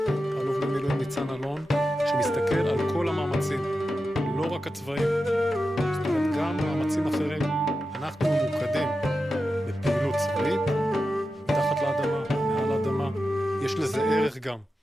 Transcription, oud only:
0.06 0.14 G3 medium
0.16 0.23 G3 soft
0.24 0.31 G3 soft
0.32 0.38 G3 soft
0.40 0.45 G3 soft
0.46 0.53 G3 soft
0.54 0.60 G3 soft
0.61 0.68 G3 soft
0.69 0.75 G3 soft
0.76 0.82 G3 soft
0.83 0.90 G3 soft
0.92 0.98 G3 soft
0.99 1.04 G3 soft
1.05 1.12 G3 soft
1.13 1.19 G3 soft
1.20 1.27 G3 soft
1.29 1.36 G3 soft
1.72 1.99 D4 medium
2.00 2.27 D4 medium
2.27 2.53 A#3 medium
2.54 2.80 A3 medium
2.80 3.08 G3 medium
3.07 3.35 F#3 medium
3.33 3.40 G3 medium
3.42 3.48 G3 soft
3.50 3.56 G3 soft
3.58 3.62 G3 soft
3.64 3.72 G3 medium
3.73 3.79 G3 soft
3.80 3.87 G3 soft
3.88 3.95 G3 soft
3.97 4.04 G3 soft
4.05 4.11 G3 soft
4.17 4.42 A3 medium
4.99 5.26 A#3 medium
5.27 5.81 A#3 medium
5.80 5.99 F#3 medium
6.01 6.07 F#3 soft
6.08 6.34 D#3 medium
6.34 6.61 D3 medium
6.61 7.45 D#3 medium
7.43 7.68 D4 medium
8.25 8.31 D#4 medium
8.32 8.38 D#4 medium
8.39 8.46 D#4 medium
8.47 8.52 D#4 medium
8.53 8.59 D#4 medium
8.60 8.68 D#4 medium
8.77 9.05 D4 medium
9.05 9.30 C4 medium
9.33 9.58 A#3 medium
9.87 10.12 D4 medium
10.14 10.19 D4 medium
10.20 10.27 D4 medium
10.29 10.35 D4 medium
10.36 10.44 D4 medium
10.45 10.50 D4 medium
10.51 10.59 D4 medium
10.67 10.95 A3 medium
10.95 11.20 G3 medium
11.49 11.54 D4 medium
11.56 11.62 D4 medium
11.64 11.71 D4 medium
11.73 11.79 D4 medium
11.80 11.86 D4 medium
11.87 11.95 D4 medium
12.03 12.24 A#3 medium
12.25 12.30 A#3 medium
12.31 13.08 A3 medium
13.94 14.29 A3 medium

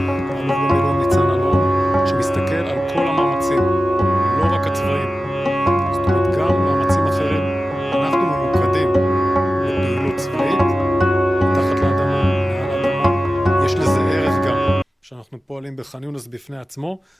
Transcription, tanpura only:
0.00 0.91 C#2 soft
0.00 1.52 G#2 soft
0.00 0.29 C#3 medium
0.29 2.16 C#3 medium
0.91 3.38 C#2 soft
1.52 3.99 G#2 medium
2.16 2.77 C#3 soft
2.77 4.62 C#3 soft
3.39 5.85 C#2 soft
3.99 6.47 G#2 soft
4.62 5.24 C#3 soft
5.24 7.09 C#3 medium
5.86 8.33 C#2 medium
6.47 8.95 G#2 soft
7.09 7.71 C#3 soft
7.71 9.57 C#3 medium
8.33 10.79 C#2 medium
8.96 11.41 G#2 medium
9.57 10.18 C#3 medium
10.18 12.03 C#3 medium
10.79 13.25 C#2 medium
11.41 13.85 G#2 medium
12.03 12.63 C#3 medium
12.63 14.48 C#3 medium
13.26 14.82 C#2 medium
13.86 14.82 G#2 medium
14.48 14.82 C#3 medium

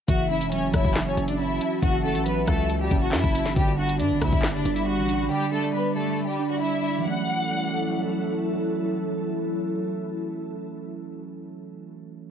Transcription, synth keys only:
0.08 0.72 E3 loud
0.31 1.16 C#4 medium
0.52 1.61 F#3 medium
0.73 1.81 E3 medium
1.17 1.38 C#4 medium
1.39 1.60 C#4 loud
1.61 2.03 C#4 medium
1.82 2.46 E3 medium
2.04 2.90 C#4 medium
2.26 3.35 F#3 medium
2.47 3.56 E3 medium
2.91 3.12 C#4 medium
3.13 3.34 C#4 medium
3.35 3.56 C#4 medium
3.56 4.20 D3 medium
3.78 4.64 D4 medium
4.00 5.09 G3 medium
4.22 5.29 D3 medium
4.66 4.86 D4 medium
4.87 5.07 D4 medium
5.09 5.51 D4 medium
5.30 5.94 D3 loud
5.52 6.38 D4 medium
5.73 6.82 G3 medium
5.96 7.04 D3 medium
6.40 6.60 D4 medium
6.61 6.81 D4 medium
6.82 7.04 D4 medium
6.98 10.39 E3 medium
6.98 10.43 F#3 medium
7.06 10.47 A3 medium
7.10 10.51 C#4 medium

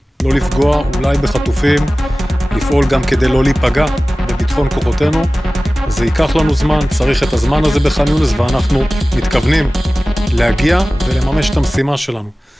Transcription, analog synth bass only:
0.31 0.37 F#1 medium
0.41 0.47 F#1 loud
0.52 0.58 F#1 medium
0.72 0.79 F#1 medium
0.83 0.89 F#1 loud
0.93 1.00 F#1 medium
1.14 1.21 F#1 medium
1.25 1.31 F#1 loud
1.35 1.41 F#1 medium
1.56 1.62 F#1 medium
1.67 1.73 F#2 loud
1.77 1.83 F#1 medium
1.98 2.04 E1 medium
2.09 2.15 E1 medium
2.19 2.25 E1 medium
2.40 2.46 F#1 medium
2.51 2.57 F#1 loud
2.61 2.67 F#1 medium
2.82 2.88 F#1 medium
2.93 2.99 F#1 loud
3.03 3.09 F#1 medium
3.24 3.30 F#1 medium
3.35 3.41 F#1 loud
3.45 3.51 F#1 medium
3.66 3.72 F#1 medium
3.77 3.83 F#1 loud
3.87 3.93 F#1 medium
4.08 4.14 F#1 medium
4.19 4.25 F#1 loud
4.29 4.35 F#1 medium
4.50 4.56 F#1 medium
4.61 4.67 F#1 loud
4.71 4.77 F#1 medium
4.92 4.98 F#1 medium
5.03 5.09 F#2 loud
5.13 5.19 F#1 medium
5.34 5.40 E1 medium
5.44 5.51 E1 loud
5.55 5.61 E1 medium
5.76 5.82 F#1 medium
5.86 5.93 F#1 medium
5.97 6.03 F#1 medium
6.18 6.24 F#1 medium
6.28 6.34 F#1 loud
6.39 6.45 F#1 medium
6.60 6.66 F#1 medium
6.70 6.76 F#1 loud
6.81 6.87 F#1 medium
7.02 7.08 F#1 medium
7.12 7.18 F#1 medium
7.23 7.29 F#1 medium
7.44 7.50 F#1 medium
7.54 7.60 F#1 loud
7.65 7.71 F#1 medium
7.86 7.92 F#1 medium
7.96 8.02 F#1 loud
8.07 8.13 F#1 medium
8.28 8.34 F#1 medium
8.38 8.44 F#2 loud
8.49 8.55 F#1 medium
8.70 8.76 E1 medium
8.80 8.86 E1 loud
8.91 8.97 E1 medium
9.12 9.18 F#1 medium
9.22 9.28 F#1 loud
9.33 9.39 F#1 loud
9.54 9.60 F#1 medium
9.64 9.70 F#1 loud
9.75 9.81 F#1 loud
9.96 10.02 F#1 medium
10.06 10.12 F#1 loud
10.17 10.23 F#1 medium
10.38 10.44 F#1 medium
10.48 10.54 F#1 loud
10.59 10.65 F#1 medium
10.79 10.86 F#1 medium
10.90 10.96 F#1 loud
11.01 11.07 F#1 loud
11.21 11.27 F#1 medium
11.32 11.38 F#1 loud
11.42 11.48 F#1 loud
11.63 11.69 F#1 medium
11.74 11.78 F#2 loud

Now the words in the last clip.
לא לפגוע אולי בחטופים, לפעול גם כדי לא להיפגע בביטחון כוחותינו. זה ייקח לנו זמן, צריך את הזמן הזה בח'אן יונס ואנחנו מתכוונים להגיע ולממש את המשימה שלנו.